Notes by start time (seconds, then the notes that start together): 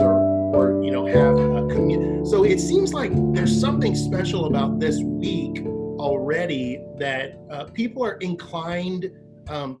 Already playing: G2 B4 E5
0.00 G3 D4
0.53 G3 D4 D5
1.13 D2 B4
1.69 B4
1.75 F3 D4 E4 A4
2.43 F3 D4 E4
3.10 D2 F4
3.44 A2
3.77 D3
4.13 F3
4.50 A3
4.88 D4
5.25 E4
5.65 A4
6.06 D5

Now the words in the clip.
or or you know have a community. So it seems like there's something special about this week already that uh, people are inclined um,